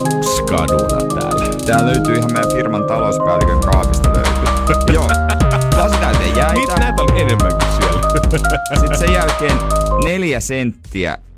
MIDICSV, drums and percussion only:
0, 0, Header, 1, 2, 480
1, 0, Start_track
1, 0, Key_signature, -3, "minor"
1, 0, Tempo, 419580
1, 62, Time_signature, 4, 2, 24, 8
1, 11524, End_track
2, 0, Start_track
2, 0, Title_t, "Drums"
2, 1, Note_on_c, 9, 42, 52
2, 61, Note_off_c, 9, 42, 0
2, 61, Note_on_c, 9, 42, 61
2, 121, Note_off_c, 9, 42, 0
2, 121, Note_on_c, 9, 42, 72
2, 236, Note_off_c, 9, 42, 0
2, 303, Note_on_c, 9, 42, 79
2, 418, Note_off_c, 9, 42, 0
2, 420, Note_on_c, 9, 42, 62
2, 534, Note_off_c, 9, 42, 0
2, 543, Note_on_c, 9, 42, 67
2, 658, Note_off_c, 9, 42, 0
2, 661, Note_on_c, 9, 42, 64
2, 776, Note_off_c, 9, 42, 0
2, 780, Note_on_c, 9, 42, 89
2, 895, Note_off_c, 9, 42, 0
2, 901, Note_on_c, 9, 42, 59
2, 1016, Note_off_c, 9, 42, 0
2, 1024, Note_on_c, 9, 42, 81
2, 1138, Note_off_c, 9, 42, 0
2, 1141, Note_on_c, 9, 42, 49
2, 1256, Note_off_c, 9, 42, 0
2, 1261, Note_on_c, 9, 42, 61
2, 1376, Note_off_c, 9, 42, 0
2, 1383, Note_on_c, 9, 42, 60
2, 1497, Note_off_c, 9, 42, 0
2, 1502, Note_on_c, 9, 42, 59
2, 1582, Note_off_c, 9, 42, 0
2, 1582, Note_on_c, 9, 42, 60
2, 1662, Note_off_c, 9, 42, 0
2, 1662, Note_on_c, 9, 42, 57
2, 1742, Note_off_c, 9, 42, 0
2, 1742, Note_on_c, 9, 42, 55
2, 1822, Note_off_c, 9, 42, 0
2, 1822, Note_on_c, 9, 42, 58
2, 1862, Note_off_c, 9, 42, 0
2, 1862, Note_on_c, 9, 42, 44
2, 1902, Note_off_c, 9, 42, 0
2, 1902, Note_on_c, 9, 42, 58
2, 1922, Note_off_c, 9, 42, 0
2, 1922, Note_on_c, 9, 42, 53
2, 1982, Note_off_c, 9, 42, 0
2, 1982, Note_on_c, 9, 42, 65
2, 2042, Note_off_c, 9, 42, 0
2, 2042, Note_on_c, 9, 42, 70
2, 2157, Note_off_c, 9, 42, 0
2, 2224, Note_on_c, 9, 42, 78
2, 2338, Note_off_c, 9, 42, 0
2, 2342, Note_on_c, 9, 42, 60
2, 2456, Note_off_c, 9, 42, 0
2, 2462, Note_on_c, 9, 42, 39
2, 2542, Note_off_c, 9, 42, 0
2, 2542, Note_on_c, 9, 42, 45
2, 2622, Note_off_c, 9, 42, 0
2, 2622, Note_on_c, 9, 42, 51
2, 2702, Note_off_c, 9, 42, 0
2, 2702, Note_on_c, 9, 42, 60
2, 2782, Note_off_c, 9, 42, 0
2, 2782, Note_on_c, 9, 42, 64
2, 2862, Note_off_c, 9, 42, 0
2, 2862, Note_on_c, 9, 42, 69
2, 2976, Note_off_c, 9, 42, 0
2, 3902, Note_on_c, 9, 36, 112
2, 3903, Note_on_c, 9, 42, 84
2, 4017, Note_off_c, 9, 36, 0
2, 4017, Note_off_c, 9, 42, 0
2, 4145, Note_on_c, 9, 42, 76
2, 4259, Note_off_c, 9, 42, 0
2, 4262, Note_on_c, 9, 42, 62
2, 4263, Note_on_c, 9, 36, 96
2, 4376, Note_off_c, 9, 42, 0
2, 4378, Note_off_c, 9, 36, 0
2, 4385, Note_on_c, 9, 42, 66
2, 4500, Note_off_c, 9, 42, 0
2, 4503, Note_on_c, 9, 42, 67
2, 4618, Note_off_c, 9, 42, 0
2, 4622, Note_on_c, 9, 42, 93
2, 4623, Note_on_c, 9, 36, 91
2, 4736, Note_off_c, 9, 42, 0
2, 4738, Note_off_c, 9, 36, 0
2, 4743, Note_on_c, 9, 42, 59
2, 4857, Note_off_c, 9, 42, 0
2, 4862, Note_on_c, 9, 39, 104
2, 4865, Note_on_c, 9, 42, 85
2, 4977, Note_off_c, 9, 39, 0
2, 4980, Note_off_c, 9, 42, 0
2, 4983, Note_on_c, 9, 42, 52
2, 5097, Note_off_c, 9, 42, 0
2, 5103, Note_on_c, 9, 39, 98
2, 5103, Note_on_c, 9, 42, 65
2, 5217, Note_off_c, 9, 39, 0
2, 5217, Note_off_c, 9, 42, 0
2, 5224, Note_on_c, 9, 42, 61
2, 5339, Note_off_c, 9, 42, 0
2, 5343, Note_on_c, 9, 42, 60
2, 5423, Note_off_c, 9, 42, 0
2, 5423, Note_on_c, 9, 42, 60
2, 5502, Note_off_c, 9, 42, 0
2, 5502, Note_on_c, 9, 42, 58
2, 5581, Note_on_c, 9, 36, 89
2, 5582, Note_off_c, 9, 42, 0
2, 5582, Note_on_c, 9, 42, 59
2, 5663, Note_off_c, 9, 42, 0
2, 5663, Note_on_c, 9, 42, 59
2, 5696, Note_off_c, 9, 36, 0
2, 5702, Note_off_c, 9, 42, 0
2, 5702, Note_on_c, 9, 42, 46
2, 5742, Note_off_c, 9, 42, 0
2, 5742, Note_on_c, 9, 42, 57
2, 5762, Note_off_c, 9, 42, 0
2, 5762, Note_on_c, 9, 42, 54
2, 5822, Note_off_c, 9, 42, 0
2, 5822, Note_on_c, 9, 42, 64
2, 5882, Note_off_c, 9, 42, 0
2, 5882, Note_on_c, 9, 42, 75
2, 5997, Note_off_c, 9, 42, 0
2, 6064, Note_on_c, 9, 42, 81
2, 6179, Note_off_c, 9, 42, 0
2, 6182, Note_on_c, 9, 42, 63
2, 6183, Note_on_c, 9, 36, 92
2, 6296, Note_off_c, 9, 42, 0
2, 6297, Note_off_c, 9, 36, 0
2, 6305, Note_on_c, 9, 42, 67
2, 6419, Note_off_c, 9, 42, 0
2, 6422, Note_on_c, 9, 42, 64
2, 6537, Note_off_c, 9, 42, 0
2, 6541, Note_on_c, 9, 46, 93
2, 6543, Note_on_c, 9, 36, 88
2, 6656, Note_off_c, 9, 46, 0
2, 6657, Note_off_c, 9, 36, 0
2, 6662, Note_on_c, 9, 42, 61
2, 6776, Note_off_c, 9, 42, 0
2, 6781, Note_on_c, 9, 39, 105
2, 6784, Note_on_c, 9, 42, 81
2, 6895, Note_off_c, 9, 39, 0
2, 6899, Note_off_c, 9, 42, 0
2, 6902, Note_on_c, 9, 42, 53
2, 7016, Note_off_c, 9, 42, 0
2, 7022, Note_on_c, 9, 36, 102
2, 7022, Note_on_c, 9, 39, 104
2, 7022, Note_on_c, 9, 42, 63
2, 7136, Note_off_c, 9, 36, 0
2, 7137, Note_off_c, 9, 39, 0
2, 7137, Note_off_c, 9, 42, 0
2, 7143, Note_on_c, 9, 42, 62
2, 7258, Note_off_c, 9, 42, 0
2, 7262, Note_on_c, 9, 42, 60
2, 7343, Note_off_c, 9, 42, 0
2, 7343, Note_on_c, 9, 42, 59
2, 7423, Note_off_c, 9, 42, 0
2, 7423, Note_on_c, 9, 42, 61
2, 7502, Note_off_c, 9, 42, 0
2, 7502, Note_on_c, 9, 42, 61
2, 7582, Note_off_c, 9, 42, 0
2, 7582, Note_on_c, 9, 42, 61
2, 7622, Note_off_c, 9, 42, 0
2, 7622, Note_on_c, 9, 42, 44
2, 7662, Note_off_c, 9, 42, 0
2, 7662, Note_on_c, 9, 42, 60
2, 7682, Note_off_c, 9, 42, 0
2, 7682, Note_on_c, 9, 42, 55
2, 7742, Note_off_c, 9, 42, 0
2, 7742, Note_on_c, 9, 36, 110
2, 7742, Note_on_c, 9, 42, 64
2, 7802, Note_off_c, 9, 42, 0
2, 7802, Note_on_c, 9, 42, 77
2, 7856, Note_off_c, 9, 36, 0
2, 7917, Note_off_c, 9, 42, 0
2, 7984, Note_on_c, 9, 42, 78
2, 8099, Note_off_c, 9, 42, 0
2, 8102, Note_on_c, 9, 42, 63
2, 8103, Note_on_c, 9, 36, 98
2, 8216, Note_off_c, 9, 42, 0
2, 8217, Note_off_c, 9, 36, 0
2, 8225, Note_on_c, 9, 42, 65
2, 8339, Note_off_c, 9, 42, 0
2, 8343, Note_on_c, 9, 42, 64
2, 8457, Note_off_c, 9, 42, 0
2, 8461, Note_on_c, 9, 42, 90
2, 8463, Note_on_c, 9, 36, 90
2, 8576, Note_off_c, 9, 42, 0
2, 8577, Note_off_c, 9, 36, 0
2, 8582, Note_on_c, 9, 42, 60
2, 8697, Note_off_c, 9, 42, 0
2, 8701, Note_on_c, 9, 39, 103
2, 8704, Note_on_c, 9, 42, 81
2, 8816, Note_off_c, 9, 39, 0
2, 8819, Note_off_c, 9, 42, 0
2, 8822, Note_on_c, 9, 42, 51
2, 8936, Note_off_c, 9, 42, 0
2, 8942, Note_on_c, 9, 39, 103
2, 8942, Note_on_c, 9, 42, 66
2, 9056, Note_off_c, 9, 42, 0
2, 9057, Note_off_c, 9, 39, 0
2, 9064, Note_on_c, 9, 42, 62
2, 9178, Note_off_c, 9, 42, 0
2, 9183, Note_on_c, 9, 42, 61
2, 9263, Note_off_c, 9, 42, 0
2, 9263, Note_on_c, 9, 42, 60
2, 9343, Note_off_c, 9, 42, 0
2, 9343, Note_on_c, 9, 42, 60
2, 9421, Note_on_c, 9, 36, 92
2, 9423, Note_off_c, 9, 42, 0
2, 9423, Note_on_c, 9, 42, 59
2, 9503, Note_off_c, 9, 42, 0
2, 9503, Note_on_c, 9, 42, 60
2, 9535, Note_off_c, 9, 36, 0
2, 9543, Note_off_c, 9, 42, 0
2, 9543, Note_on_c, 9, 42, 45
2, 9582, Note_off_c, 9, 42, 0
2, 9582, Note_on_c, 9, 42, 59
2, 9602, Note_off_c, 9, 42, 0
2, 9602, Note_on_c, 9, 42, 55
2, 9662, Note_off_c, 9, 42, 0
2, 9662, Note_on_c, 9, 42, 64
2, 9722, Note_off_c, 9, 42, 0
2, 9722, Note_on_c, 9, 42, 75
2, 9836, Note_off_c, 9, 42, 0
2, 9904, Note_on_c, 9, 42, 80
2, 10019, Note_off_c, 9, 42, 0
2, 10021, Note_on_c, 9, 42, 62
2, 10022, Note_on_c, 9, 36, 93
2, 10135, Note_off_c, 9, 42, 0
2, 10137, Note_off_c, 9, 36, 0
2, 10142, Note_on_c, 9, 42, 41
2, 10222, Note_off_c, 9, 42, 0
2, 10222, Note_on_c, 9, 42, 47
2, 10302, Note_off_c, 9, 42, 0
2, 10302, Note_on_c, 9, 42, 52
2, 10381, Note_on_c, 9, 46, 93
2, 10382, Note_off_c, 9, 42, 0
2, 10382, Note_on_c, 9, 42, 60
2, 10383, Note_on_c, 9, 36, 94
2, 10462, Note_off_c, 9, 42, 0
2, 10462, Note_on_c, 9, 42, 67
2, 10495, Note_off_c, 9, 46, 0
2, 10497, Note_off_c, 9, 36, 0
2, 10542, Note_off_c, 9, 42, 0
2, 10542, Note_on_c, 9, 42, 70
2, 10621, Note_on_c, 9, 39, 102
2, 10624, Note_off_c, 9, 42, 0
2, 10624, Note_on_c, 9, 42, 80
2, 10735, Note_off_c, 9, 39, 0
2, 10739, Note_off_c, 9, 42, 0
2, 10742, Note_on_c, 9, 42, 51
2, 10856, Note_off_c, 9, 42, 0
2, 10862, Note_on_c, 9, 36, 96
2, 10862, Note_on_c, 9, 42, 64
2, 10863, Note_on_c, 9, 39, 99
2, 10976, Note_off_c, 9, 36, 0
2, 10977, Note_off_c, 9, 39, 0
2, 10977, Note_off_c, 9, 42, 0
2, 10983, Note_on_c, 9, 42, 61
2, 11097, Note_off_c, 9, 42, 0
2, 11102, Note_on_c, 9, 42, 69
2, 11162, Note_off_c, 9, 42, 0
2, 11162, Note_on_c, 9, 42, 62
2, 11222, Note_off_c, 9, 42, 0
2, 11222, Note_on_c, 9, 42, 52
2, 11282, Note_off_c, 9, 42, 0
2, 11282, Note_on_c, 9, 42, 42
2, 11397, Note_off_c, 9, 42, 0
2, 11462, Note_on_c, 9, 42, 72
2, 11524, Note_off_c, 9, 42, 0
2, 11524, End_track
0, 0, End_of_file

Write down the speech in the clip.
skaduna täällä. Tää löytyy ihan meidän firman talouspäällikön kaapista löytyy. Joo. Lasi täyteen Niitä, jäitä. näitä oli enemmänkin siellä. Sitten sen jälkeen neljä senttiä